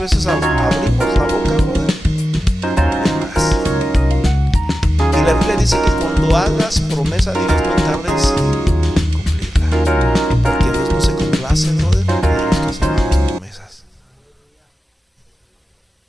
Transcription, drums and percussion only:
0.12 kick loud
0.12 hi-hat pedal medium
0.12 ride medium
0.28 snare soft
0.28 ride medium
0.42 hi-hat pedal medium
0.58 ride medium
0.71 snare loud
0.71 hi-hat pedal medium
0.71 ride medium
0.87 ride medium
1.00 hi-hat pedal medium
1.16 kick medium
1.16 ride medium
1.29 hi-hat pedal medium
1.29 ride medium
1.45 ride medium
1.59 kick medium
1.59 hi-hat pedal medium
1.75 ride medium
1.89 snare loud
1.89 hi-hat pedal medium
1.89 ride medium
2.05 ride medium
2.18 hi-hat pedal medium
2.34 snare soft
2.34 ride medium
2.47 kick loud
2.47 hi-hat pedal medium
2.47 ride medium
2.62 ride medium
2.76 hi-hat pedal medium
2.92 ride medium
3.05 snare loud
3.05 hi-hat pedal medium
3.05 ride medium
3.21 ride medium
3.35 hi-hat pedal medium
3.52 kick medium
3.52 snare soft
3.52 ride medium
3.65 hi-hat pedal medium
3.65 ride medium
3.81 ride medium
3.94 kick medium
3.94 hi-hat pedal medium
4.10 ride medium
4.24 snare medium
4.24 hi-hat pedal medium
4.54 kick medium
4.54 hi-hat pedal medium
4.69 snare medium
4.83 kick loud
4.83 hi-hat pedal medium
4.83 ride medium
4.99 snare soft
4.99 ride medium
5.12 hi-hat pedal medium
5.28 ride medium
5.41 snare loud
5.41 hi-hat pedal medium
5.41 ride medium
5.58 ride medium
5.71 hi-hat pedal medium
5.87 kick medium
5.87 snare soft
5.87 ride medium
6.01 hi-hat pedal medium
6.01 ride medium
6.17 ride medium
6.30 kick medium
6.30 hi-hat pedal medium
6.46 ride medium
6.60 snare medium
6.60 hi-hat pedal medium
6.60 ride medium
6.76 ride medium
6.90 snare soft
6.90 hi-hat pedal medium
7.06 snare soft
7.06 ride medium
7.19 kick loud
7.19 hi-hat pedal medium
7.19 ride medium
7.35 ride medium
7.48 hi-hat pedal medium
7.64 ride medium
7.78 snare loud
7.78 hi-hat pedal medium
7.78 ride medium
7.94 ride medium
8.08 hi-hat pedal medium
8.24 kick medium
8.24 snare soft
8.24 ride medium
8.37 hi-hat pedal medium
8.37 ride medium
8.53 ride medium
8.67 kick medium
8.67 hi-hat pedal medium
8.83 snare soft
8.83 ride medium
8.97 snare loud
8.97 hi-hat pedal medium
8.97 ride medium
9.12 ride medium
9.26 snare soft
9.26 hi-hat pedal medium
9.42 snare soft
9.42 ride medium
9.55 kick loud
9.55 hi-hat pedal medium
9.55 ride medium
9.71 snare soft
9.71 ride soft
9.85 hi-hat pedal medium
10.01 ride medium
10.15 snare loud
10.15 hi-hat pedal medium
10.15 ride medium
10.31 ride medium
10.45 hi-hat pedal medium
10.61 kick medium
10.61 ride medium
10.74 hi-hat pedal medium
10.74 ride medium
10.90 ride medium
11.04 kick medium
11.04 hi-hat pedal medium
11.19 snare soft
11.19 ride medium
11.33 snare loud
11.33 hi-hat pedal medium
11.33 ride medium
11.49 ride medium
11.63 snare soft
11.63 hi-hat pedal medium
11.79 snare soft
11.79 ride medium
11.92 kick loud
11.92 hi-hat pedal medium
11.92 ride medium
12.09 snare soft
12.09 ride medium
12.22 hi-hat pedal medium
12.39 ride medium
12.52 snare loud
12.52 hi-hat pedal medium
12.52 ride medium
12.68 ride medium
12.82 hi-hat pedal medium
12.98 kick medium
12.98 snare soft
12.98 ride medium
13.12 hi-hat pedal medium
13.12 ride medium
13.28 ride medium

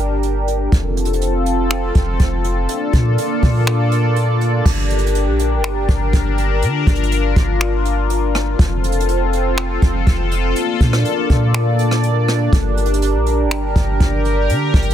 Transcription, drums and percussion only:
0.23 closed hi-hat medium
0.48 closed hi-hat medium
0.72 kick loud
0.72 closed hi-hat medium
0.97 closed hi-hat medium
1.05 closed hi-hat medium
1.13 closed hi-hat medium
1.22 closed hi-hat medium
1.46 closed hi-hat medium
1.71 finger snap loud
1.71 closed hi-hat medium
1.95 kick medium
1.95 closed hi-hat medium
2.20 kick loud
2.20 closed hi-hat medium
2.44 closed hi-hat medium
2.69 closed hi-hat medium
2.93 kick loud
2.93 closed hi-hat medium
3.18 closed hi-hat medium
3.43 kick medium
3.43 open hi-hat medium
3.67 finger snap loud
3.67 closed hi-hat medium
3.92 closed hi-hat medium
4.16 closed hi-hat medium
4.41 closed hi-hat medium
4.66 kick loud
4.66 crash loud
4.90 closed hi-hat medium
4.98 closed hi-hat medium
5.07 closed hi-hat medium
5.15 closed hi-hat medium
5.39 closed hi-hat medium
5.64 finger snap loud
5.64 closed hi-hat medium
5.89 kick medium
5.89 closed hi-hat medium
6.13 kick loud
6.13 closed hi-hat medium
6.38 closed hi-hat medium
6.62 closed hi-hat medium
6.87 kick loud
6.87 closed hi-hat medium
6.95 closed hi-hat medium
7.03 closed hi-hat medium
7.12 closed hi-hat medium
7.36 kick medium
7.36 closed hi-hat medium
7.61 finger snap loud
7.61 closed hi-hat medium
7.85 closed hi-hat medium
8.10 closed hi-hat medium
8.35 cross-stick loud
8.35 closed hi-hat medium
8.59 kick loud
8.59 closed hi-hat medium
8.84 closed hi-hat medium
8.92 closed hi-hat medium
9.00 closed hi-hat medium
9.09 closed hi-hat medium
9.33 closed hi-hat medium
9.57 finger snap loud
9.57 closed hi-hat medium
9.82 kick medium
9.82 closed hi-hat medium
10.07 kick loud
10.07 closed hi-hat medium
10.31 closed hi-hat medium
10.56 closed hi-hat medium
10.81 kick loud
10.81 closed hi-hat medium
10.93 cross-stick loud
11.05 closed hi-hat medium
11.30 kick medium
11.30 closed hi-hat medium
11.54 finger snap loud
11.54 closed hi-hat medium
11.79 closed hi-hat medium
11.91 cross-stick loud
12.03 closed hi-hat medium
12.28 cross-stick medium
12.28 closed hi-hat medium
12.53 kick loud
12.53 closed hi-hat medium
12.77 closed hi-hat medium
12.86 closed hi-hat medium
12.94 closed hi-hat medium
13.02 closed hi-hat medium
13.27 closed hi-hat medium
13.51 finger snap loud
13.51 closed hi-hat medium
13.76 kick medium
13.76 closed hi-hat medium
14.00 kick loud
14.00 closed hi-hat medium
14.25 closed hi-hat medium
14.50 closed hi-hat medium
14.74 kick loud
14.74 closed hi-hat medium
14.82 closed hi-hat medium

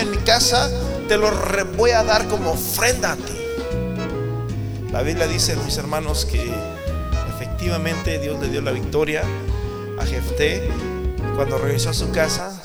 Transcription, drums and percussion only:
0.01 snare loud
0.15 kick medium
0.15 crash medium
0.40 snare medium
0.40 ride medium
0.54 hi-hat pedal soft
0.80 ride soft
0.94 kick soft
0.94 ride medium
1.34 kick soft
1.34 hi-hat pedal medium
1.34 ride medium
1.73 kick soft
1.73 ride medium
2.13 kick soft
2.13 hi-hat pedal medium
2.13 ride medium
2.52 kick soft
2.52 ride medium
2.92 kick soft
2.92 hi-hat pedal medium
2.92 ride medium
3.18 snare medium
3.18 ride soft
3.31 kick soft
3.31 ride medium
3.57 snare medium
3.57 ride medium
3.70 hi-hat pedal medium
3.96 ride medium
4.09 kick soft
4.09 ride medium
4.49 kick soft
4.49 hi-hat pedal medium
4.49 ride medium
4.75 ride medium
4.89 kick soft
4.89 ride medium
5.29 kick soft
5.29 hi-hat pedal soft
5.29 ride medium
5.55 snare medium
5.55 ride medium
5.68 kick soft
5.68 ride medium
6.08 kick soft
6.08 hi-hat pedal medium
6.08 ride medium
6.33 kick medium
6.33 ride medium
6.47 kick soft
6.47 ride medium
6.87 kick soft
6.87 hi-hat pedal medium
6.87 ride medium
7.12 kick loud
7.12 crash medium
7.51 kick soft
7.65 kick soft
7.65 hi-hat pedal medium
7.65 ride medium
8.04 kick soft
8.04 ride medium
8.43 kick soft
8.43 hi-hat pedal medium
8.43 ride medium
8.69 ride medium
8.83 kick soft
8.83 ride medium
9.09 ride soft
9.22 kick soft
9.22 hi-hat pedal medium
9.22 ride medium
9.48 kick medium
9.48 crash medium
10.01 kick soft
10.01 hi-hat pedal medium
10.01 ride medium
10.26 snare soft
10.26 ride medium
10.40 kick soft
10.40 ride medium
10.66 kick medium
10.79 kick soft
10.79 hi-hat pedal medium
10.79 ride medium
11.05 kick medium
11.18 kick soft
11.18 ride medium
11.57 kick soft
11.57 hi-hat pedal medium
11.57 ride medium
11.83 ride medium
11.97 kick soft
12.36 hi-hat pedal medium
12.36 high tom soft

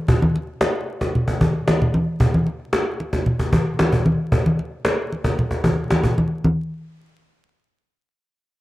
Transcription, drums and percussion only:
0.08 cajon bass loud
0.08 muted conga soft
0.08 low conga medium
0.22 cajon slap soft
0.22 high conga medium
0.35 cajon slap soft
0.35 muted conga soft
0.48 cajon slap soft
0.61 cajon slap loud
0.61 muted conga soft
0.87 cajon slap soft
1.01 cajon bass medium
1.01 cajon slap soft
1.14 cajon slap soft
1.14 low conga medium
1.28 cajon bass medium
1.28 cajon slap soft
1.41 cajon bass medium
1.41 high conga medium
1.68 cajon slap loud
1.68 high conga medium
1.82 low conga medium
1.94 cajon slap soft
1.94 high conga medium
2.20 cajon bass loud
2.20 muted conga soft
2.20 low conga medium
2.34 cajon slap soft
2.34 high conga medium
2.47 cajon slap soft
2.47 muted conga soft
2.60 cajon slap soft
2.73 cajon slap loud
2.99 cajon slap soft
2.99 muted conga soft
3.13 cajon bass medium
3.13 cajon slap soft
3.26 cajon slap soft
3.26 muted conga soft
3.26 low conga medium
3.39 cajon bass medium
3.53 cajon bass loud
3.53 high conga medium
3.79 cajon slap loud
3.79 muted conga soft
3.79 high conga medium
3.92 cajon bass loud
3.92 cajon slap soft
3.92 low conga medium
4.06 high conga medium
4.32 cajon bass loud
4.32 low conga medium
4.46 cajon slap soft
4.46 high conga medium
4.59 cajon slap soft
4.59 muted conga soft
4.72 cajon slap soft
4.85 cajon slap loud
4.85 muted conga soft
5.11 cajon slap soft
5.11 muted conga soft
5.24 cajon bass loud
5.24 cajon slap soft
5.38 cajon slap soft
5.38 muted conga soft
5.38 low conga medium
5.51 cajon bass medium
5.51 cajon slap soft
5.64 cajon bass loud
5.64 high conga medium
5.77 cajon slap soft
5.90 cajon slap medium
5.90 muted conga soft
5.90 high conga medium
6.03 cajon bass medium
6.03 low conga medium
6.17 cajon slap soft
6.17 high conga medium
6.44 high conga medium

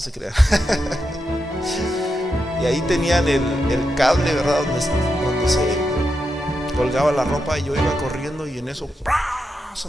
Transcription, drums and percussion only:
0.50 taiko medium
1.28 taiko soft
2.32 taiko medium
3.11 taiko medium
3.63 taiko medium
4.14 taiko medium
4.92 taiko medium
5.44 taiko medium
5.96 taiko medium
6.48 taiko mid soft
6.74 taiko medium
7.00 taiko mid medium
7.26 taiko high medium
7.52 taiko low medium
7.78 taiko low medium

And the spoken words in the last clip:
se crea. y ahí tenían el, cable, ¿verdad? Donde, donde se colgaba la ropa y yo iba corriendo y en eso se